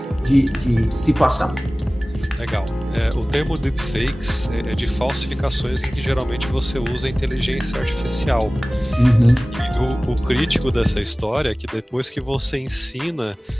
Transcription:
Already playing: F3 C4 D#4 G#4
0.11 F1 D#3 G#3 F4, kick
0.25 claves
0.47 closed hi-hat, claves
0.55 finger snap
0.75 F3 C4 D#4, kick, claves
0.79 G#4
0.87 F3 C4
0.91 A#1 D#4 G#4, closed hi-hat
1.21 C2, kick
1.35 closed hi-hat
1.57 finger snap, closed hi-hat, claves
1.79 closed hi-hat
1.87 kick
2.01 claves
2.23 kick, closed hi-hat, claves
2.31 finger snap
2.51 F3 C4 D#4 G#4, kick, claves
2.63 F3 C4
2.67 A#1 D#4 G#4, closed hi-hat
2.97 C2, kick
3.12 closed hi-hat
3.34 finger snap, closed hi-hat
3.41 F1, claves
3.56 closed hi-hat
3.63 F1, kick
3.78 claves
4.00 closed hi-hat, claves
4.08 finger snap
4.27 F3 C4 D#4 G#4, kick, claves
4.40 A#1 F3 C4
4.44 D#4, closed hi-hat
4.48 G#4
4.73 C2, kick
4.88 closed hi-hat
5.10 finger snap, closed hi-hat, claves
5.32 closed hi-hat
5.40 kick
5.54 claves
5.76 kick, closed hi-hat, claves
5.84 finger snap
6.04 F3 C4 D#4, kick, claves
6.08 G#4
6.16 F3 C4
6.20 A#1 D#4 G#4, closed hi-hat
6.50 C2, kick
6.64 closed hi-hat
6.72 F1
6.86 finger snap, kick, closed hi-hat
6.94 C2, claves
7.09 closed hi-hat
7.16 F1 D#4, kick
7.31 claves
7.52 closed hi-hat, claves
7.60 finger snap
7.80 F3 C4 D#4 G#4 A#4, kick, claves
7.92 F3 C4
7.97 A#1 D#4 G#4, closed hi-hat
8.04 A#4
8.18 A#4
8.26 C2, kick
8.41 closed hi-hat
8.63 finger snap, closed hi-hat, claves
8.70 C5
8.85 closed hi-hat
8.93 D#5, kick
9.07 claves
9.29 kick, closed hi-hat, claves
9.37 finger snap
9.57 F3 C4 D#4 G#4 F5, kick, claves
9.68 F3 C4
9.73 A#1 D#4 G#4, closed hi-hat
10.03 C2, kick
10.17 closed hi-hat
10.39 finger snap, closed hi-hat
10.47 F1, claves
10.61 closed hi-hat
10.69 F1, kick
10.83 claves

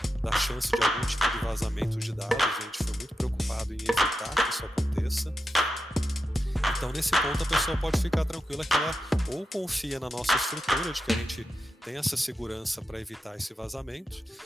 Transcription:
0.04 F#1, closed hi-hat
0.24 F#1
0.34 clap
0.44 closed hi-hat
0.63 A1, closed hi-hat
0.73 cross-stick
0.83 F#1, clap, closed hi-hat
1.03 F#1, closed hi-hat
1.08 closed hi-hat
1.13 closed hi-hat
1.18 closed hi-hat
1.23 clap, closed hi-hat
1.42 F#1
1.62 A1, closed hi-hat
1.82 A2
2.02 closed hi-hat
2.21 closed hi-hat
2.31 cross-stick, closed hi-hat
2.41 clap, closed hi-hat
2.61 closed hi-hat
2.81 A1, closed hi-hat
2.87 closed hi-hat
2.94 closed hi-hat
3.00 closed hi-hat
3.20 B1, closed hi-hat
3.40 B1, open hi-hat
3.60 closed hi-hat
3.79 closed hi-hat
3.86 cross-stick, closed hi-hat
3.92 closed hi-hat
3.99 clap, closed hi-hat
4.05 closed hi-hat
4.12 closed hi-hat
4.19 closed hi-hat
4.25 closed hi-hat
4.32 closed hi-hat
4.38 cross-stick, clap, closed hi-hat
4.45 closed hi-hat
4.52 closed hi-hat
4.78 C#2, closed hi-hat
4.98 C#2
5.17 closed hi-hat
5.37 closed hi-hat
5.47 closed hi-hat
5.57 clap, closed hi-hat
5.77 closed hi-hat
5.96 C#2, closed hi-hat
6.03 closed hi-hat
6.09 closed hi-hat
6.16 closed hi-hat
6.36 F#1, closed hi-hat
6.56 F#1
6.65 clap
6.75 closed hi-hat
6.95 A1, closed hi-hat
7.15 F#1, clap, closed hi-hat
7.34 F#1, closed hi-hat
7.39 closed hi-hat
7.44 closed hi-hat
7.49 closed hi-hat
7.54 clap, closed hi-hat
7.74 F#1
7.94 kick, closed hi-hat
8.13 kick
8.33 closed hi-hat
8.53 closed hi-hat
8.63 closed hi-hat
8.73 clap, closed hi-hat
8.92 closed hi-hat
9.12 kick, closed hi-hat
9.19 closed hi-hat
9.25 closed hi-hat
9.32 closed hi-hat
9.52 closed hi-hat
9.91 closed hi-hat
10.11 closed hi-hat
10.17 closed hi-hat
10.24 closed hi-hat
10.31 clap, closed hi-hat
10.37 closed hi-hat
10.44 closed hi-hat
10.50 closed hi-hat
10.57 closed hi-hat
10.64 closed hi-hat
10.70 clap, closed hi-hat
10.77 closed hi-hat
10.83 closed hi-hat
11.10 snare, floor tom

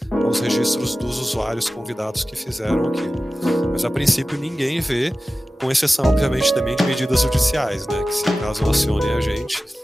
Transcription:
0.11 G#3 B3 C#4 D#4
0.16 A#4
0.47 G#3 B3 C#4 D#4
0.52 A#4
2.68 F3 B3 C#4
2.72 D#4 A#4
3.42 F3 B3 C#4 D#4
3.47 A#4
6.03 B1 G#3 A#3 C#4 D#4 D#5, kick, closed hi-hat
6.40 C#5, closed hi-hat
6.79 finger snap, snare, closed hi-hat
7.00 closed hi-hat
7.14 B4, kick, closed hi-hat
7.35 kick
7.54 closed hi-hat
7.88 G#4, closed hi-hat
8.24 finger snap, snare, closed hi-hat
8.62 C#2 F3 B3 D#4 G#4 A#4, kick, closed hi-hat
8.83 closed hi-hat
8.99 B4, closed hi-hat
9.36 closed hi-hat

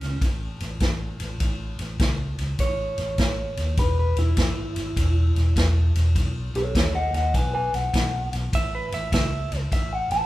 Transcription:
Already playing: C#4
0.00 C#2, snare, ride
0.21 A1, kick, snare, ride
0.60 A1, snare, ride
0.80 A1, kick, snare, ride
1.20 A1, snare, ride
1.40 A1, kick, snare, ride
1.79 A1, snare, ride
1.99 C#2, kick, snare, ride
2.38 C#2, snare, ride
2.59 A1 C#5, kick, snare, ride
2.98 A1, snare, ride
3.18 A1, kick, snare, ride
3.57 D#2, snare, ride
3.77 E1 B4, kick, snare, ride
3.99 B4
4.17 E1 E4, snare, ride
4.37 G#1, kick, snare, ride
4.76 G#1, snare, ride
4.96 E1, kick, snare, ride
5.35 E1, snare, ride
5.56 E1, kick, snare, ride
5.95 E1, snare, ride
6.15 B1, kick, snare, ride
6.54 B1 A4 C#5, snare, ride
6.75 D#2 A4 C#5, kick, snare, ride
6.95 D#5 F#5
7.13 D#2 D#5 F#5, snare, ride
7.34 B1 B4 G#5, kick, snare, ride
7.54 B4 G#5
7.73 B1 F#5, snare, ride
7.94 B1, kick, snare, ride
8.32 B1, snare, ride
8.53 A1 E5, kick, snare, ride
8.75 B4
8.92 A1 E5, snare, ride
9.12 C#2 E5, kick, snare, ride
9.51 C#2, snare, ride
9.72 A1 E5, kick, snare, ride
9.93 F#5
10.10 A1 A5, snare, ride

